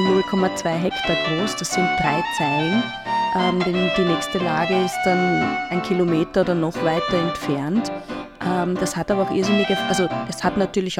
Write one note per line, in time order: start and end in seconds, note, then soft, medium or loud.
0.00 0.67 B5 loud
0.05 0.16 G2 medium
0.05 0.16 D3 medium
0.05 0.16 F3 medium
0.05 0.16 B3 medium
0.05 0.16 D4 medium
0.05 0.16 G4 medium
0.38 0.59 G2 medium
0.38 0.59 D3 medium
0.38 0.59 F3 medium
0.38 0.59 B3 medium
0.38 0.59 D4 medium
0.38 0.59 G4 medium
0.71 0.82 G2 medium
0.71 0.83 D3 medium
0.71 0.83 F3 medium
0.71 0.83 B3 medium
0.71 0.83 D4 medium
0.71 0.83 G4 medium
0.91 1.05 G5 medium
1.03 1.25 D3 medium
1.03 1.25 A3 medium
1.03 1.25 C4 medium
1.03 1.26 F#4 medium
1.03 1.26 A4 medium
1.03 1.26 E5 loud
1.24 1.58 D5 medium
1.38 1.49 D3 medium
1.38 1.49 A3 medium
1.38 1.49 C4 medium
1.38 1.50 F#4 medium
1.38 1.50 A4 medium
1.71 1.93 D3 medium
1.71 1.93 A3 medium
1.71 1.93 C4 medium
1.71 1.93 F#4 medium
1.71 1.93 A4 medium
1.71 2.05 F#5 medium
2.04 2.16 D3 medium
2.04 2.16 A3 medium
2.04 2.17 C4 medium
2.04 2.17 F#4 medium
2.04 2.17 A4 medium
2.04 2.26 A5 medium
2.25 2.39 A#5 medium
2.37 2.59 C3 medium
2.37 2.60 G3 medium
2.37 2.60 A#3 medium
2.37 2.60 E4 medium
2.37 2.60 G4 medium
2.37 2.60 A5 medium
2.59 2.93 G5 medium
2.72 2.83 C3 medium
2.72 2.83 G3 medium
2.72 2.83 A#3 medium
2.72 2.83 E4 medium
2.72 2.84 G4 medium
3.05 3.26 C3 medium
3.05 3.26 G3 medium
3.05 3.27 A#3 medium
3.05 3.27 E4 medium
3.05 3.27 G4 medium
3.05 3.37 A#5 medium
3.38 3.50 C3 medium
3.38 3.50 G3 medium
3.38 3.50 A#3 medium
3.38 3.50 E4 medium
3.38 3.50 G4 medium
3.38 3.49 C6 loud
3.60 3.66 F5 medium
3.73 3.94 G2 medium
3.73 3.94 D3 medium
3.73 3.94 F3 medium
3.73 3.94 B3 medium
3.73 3.94 D4 medium
3.73 3.94 G4 medium
3.73 3.96 E5 medium
3.94 4.41 D5 medium
4.06 4.17 G2 medium
4.06 4.18 D3 medium
4.06 4.18 F3 medium
4.06 4.18 B3 medium
4.06 4.18 D4 medium
4.06 4.18 G4 medium
4.40 4.61 C3 medium
4.40 4.61 G3 medium
4.40 4.61 A#3 medium
4.40 4.61 E4 medium
4.40 4.61 G4 medium
4.40 4.59 C5 medium
4.60 4.74 E5 medium
4.72 4.84 C3 medium
4.72 4.84 G3 medium
4.72 4.84 A#3 medium
4.72 4.84 E4 medium
4.72 4.84 G4 medium
4.72 4.92 G5 medium
4.92 6.02 F#5 medium
5.07 5.28 D3 medium
5.07 5.28 A3 medium
5.07 5.28 C4 medium
5.07 5.28 F#4 medium
5.07 5.28 A4 medium
5.41 5.51 D3 medium
5.41 5.52 A3 medium
5.41 5.52 C4 medium
5.41 5.52 F#4 medium
5.41 5.52 A4 medium
5.73 5.94 D3 medium
5.73 5.95 A3 medium
5.73 5.95 C4 medium
5.73 5.95 F#4 medium
5.73 5.95 A4 medium
6.07 6.18 D3 medium
6.07 6.18 A3 medium
6.07 6.19 C4 medium
6.07 6.19 F#4 medium
6.07 6.19 A4 medium
6.42 6.62 G2 medium
6.42 6.62 D3 medium
6.42 6.62 F3 medium
6.42 6.63 B3 medium
6.42 6.62 D4 medium
6.42 6.63 G4 medium
6.74 6.85 G2 medium
6.74 6.86 D3 medium
6.74 6.85 F3 medium
6.74 6.86 B3 medium
6.74 6.86 D4 medium
6.74 6.86 G4 loud
6.74 6.98 B4 medium
6.96 7.29 D5 medium
7.08 7.29 G2 medium
7.08 7.29 D3 medium
7.08 7.29 F3 medium
7.08 7.29 B3 medium
7.08 7.29 D4 medium
7.08 7.29 G4 medium
7.41 7.52 G2 medium
7.41 7.52 D3 medium
7.41 7.52 F3 medium
7.41 7.52 B3 medium
7.41 7.53 D4 medium
7.41 7.53 G4 medium
7.75 7.96 G2 medium
7.75 7.96 D3 medium
7.75 7.96 F3 medium
7.75 7.96 B3 medium
7.75 7.96 D4 medium
7.75 7.96 G4 medium
8.08 8.19 G2 medium
8.08 8.20 D3 medium
8.08 8.20 F3 medium
8.08 8.20 B3 medium
8.08 8.20 D4 medium
8.08 8.20 G4 medium
8.42 8.63 G2 medium
8.42 8.63 D3 medium
8.42 8.63 F3 medium
8.42 8.63 B3 medium
8.42 8.63 D4 medium
8.42 8.63 G4 medium
8.75 8.86 G2 medium
8.75 8.86 D3 medium
8.75 8.87 F3 medium
8.75 8.86 B3 medium
8.75 8.86 D4 medium
8.75 8.87 G4 medium
9.09 9.30 C3 medium
9.09 9.30 G3 medium
9.09 9.30 A#3 medium
9.09 9.30 E4 medium
9.09 9.30 G4 medium
9.42 9.53 C3 medium
9.42 9.53 G3 medium
9.42 9.54 A#3 medium
9.42 9.53 E4 medium
9.42 9.54 G4 medium
9.42 9.66 E5 medium
9.64 9.97 G5 loud
9.76 9.97 C3 medium
9.76 9.97 G3 medium
9.76 9.97 A#3 medium
9.76 9.97 E4 medium
9.76 9.97 G4 medium
10.10 10.21 C3 medium
10.10 10.21 G3 medium
10.10 10.21 A#3 medium
10.10 10.21 E4 medium
10.10 10.21 G4 medium
10.43 10.64 G2 medium
10.43 10.64 D3 medium
10.43 10.64 F3 medium
10.43 10.64 B3 medium
10.43 10.64 D4 medium
10.43 10.64 G4 medium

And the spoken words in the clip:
0,2 Hektar groß, das sind drei Zeilen. Ähm, denn die nächste Lage ist dann ein Kilometer oder noch weiter entfernt. Ähm, das hat aber auch irrsinnige, also es hat natürlich